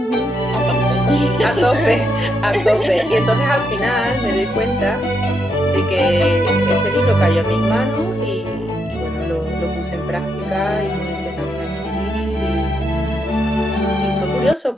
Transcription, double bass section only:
0.11 1.53 B1 medium
1.58 2.83 A1 medium
3.07 3.50 B1 medium
3.56 3.99 B1 medium
4.05 4.48 A1 medium
4.53 4.97 G1 medium
5.03 5.45 G1 medium
5.51 5.93 F#1 medium
5.99 6.41 G1 medium
6.46 6.89 G1 medium
6.95 7.38 G1 medium
7.44 7.89 A1 medium
7.95 8.39 A1 medium
8.45 8.89 A1 medium
8.95 11.82 D2 soft
11.86 13.26 C#2 medium
13.29 14.53 D2 medium

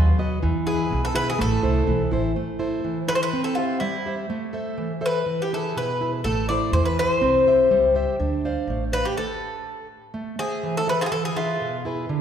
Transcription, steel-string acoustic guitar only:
0.00 0.41 F#3 medium
0.19 0.38 F#4 soft
0.19 0.38 B4 soft
0.19 0.38 D#5 soft
0.43 0.89 E3 medium
0.66 1.05 E4 soft
0.66 1.06 G#4 soft
0.66 1.06 B4 medium
0.90 1.37 B2 medium
1.15 1.34 E4 soft
1.15 1.34 G#4 soft
1.15 1.34 B4 soft
1.39 1.86 A3 medium
1.63 2.02 E4 soft
1.63 2.02 A4 soft
1.63 2.02 C5 medium
1.87 2.34 E3 medium
2.12 2.31 E4 soft
2.12 2.32 A4 soft
2.12 2.32 C5 medium
2.36 2.83 A3 medium
2.59 2.98 E4 soft
2.59 2.98 A4 soft
2.59 2.98 C5 medium
2.84 3.31 E3 medium
3.08 3.27 E4 soft
3.08 3.28 A4 soft
3.08 3.28 C5 soft
3.33 3.80 C4 medium
3.57 3.96 G4 soft
3.57 3.96 C5 soft
3.57 3.96 E5 soft
3.81 4.28 G3 medium
4.06 4.25 G4 soft
4.06 4.26 C5 soft
4.06 4.26 E5 soft
4.30 4.77 A3 medium
4.53 4.92 A4 soft
4.53 4.93 C5 soft
4.53 4.93 E5 medium
4.78 5.25 E3 medium
5.01 5.21 A4 soft
5.01 5.21 C5 soft
5.01 5.21 E5 soft
5.26 5.74 E3 medium
5.53 5.91 E4 soft
5.53 5.91 G#4 soft
5.53 5.91 B4 soft
5.76 6.23 B2 medium
6.01 6.20 E4 soft
6.01 6.20 G#4 soft
6.01 6.21 B4 soft
6.26 6.72 A3 medium
6.50 6.88 E4 soft
6.50 6.89 A4 soft
6.50 6.89 C5 medium
6.74 7.21 E3 medium
6.99 7.18 E4 soft
6.99 7.18 A4 soft
6.99 7.18 C5 soft
7.21 7.69 C4 medium
7.47 7.85 G4 soft
7.47 7.86 C5 soft
7.47 7.86 E5 medium
7.71 8.18 G3 medium
7.95 8.14 G4 soft
7.95 8.15 C5 soft
7.95 8.15 E5 medium
8.20 8.67 D4 medium
8.45 8.84 C5 medium
8.45 8.84 D5 soft
8.45 8.84 F5 soft
8.70 9.16 A3 medium
8.92 9.12 C5 soft
8.92 9.12 D5 soft
8.92 9.12 F5 soft
10.14 10.38 A3 medium
10.39 10.78 A3 soft
10.39 10.78 C5 soft
10.39 10.78 E5 medium
10.63 11.10 E3 medium
10.87 11.07 A4 soft
10.87 11.07 C5 soft
10.87 11.07 E5 soft
11.12 11.59 E3 medium
11.37 11.76 G#4 soft
11.37 11.76 B4 medium
11.37 11.75 E5 soft
11.61 12.08 B2 medium
11.85 12.05 E4 soft
11.85 12.05 G#4 soft
11.85 12.05 B4 soft
12.09 12.21 D3 medium

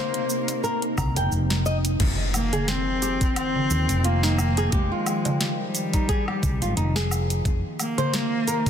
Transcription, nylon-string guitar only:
0.00 0.62 C5 medium
0.64 0.82 A#4 medium
0.98 1.16 A#5 medium
1.17 1.30 G5 loud
1.66 1.77 D#5 medium
2.53 2.67 G#4 medium
3.02 3.20 G4 medium
4.04 4.21 F4 medium
4.23 4.38 D#4 loud
4.58 4.72 G#4 medium
4.73 4.91 G4 medium
4.92 5.58 F4 medium
5.94 6.08 D#4 medium
6.09 6.27 G#4 loud
6.28 6.60 G4 medium
6.62 6.76 F4 medium
6.77 6.95 D#4 medium
6.96 7.45 G#4 medium
7.98 8.13 C5 loud
8.48 8.66 A#4 medium

